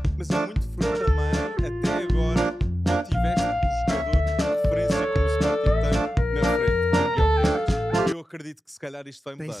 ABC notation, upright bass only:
X:1
M:2/4
L:1/8
Q:1/4=118
K:Dm
V:1 name="Upright bass" clef=bass
D,,2 A,,,2 | D,,2 A,,,2 | B,,,2 F,,2 | B,,, A,,, B,,, ^C,, |
D,,2 A,,,2 | D,,2 A,,,2 | B,,,2 F,,2 | D,,2 A,,,2 |]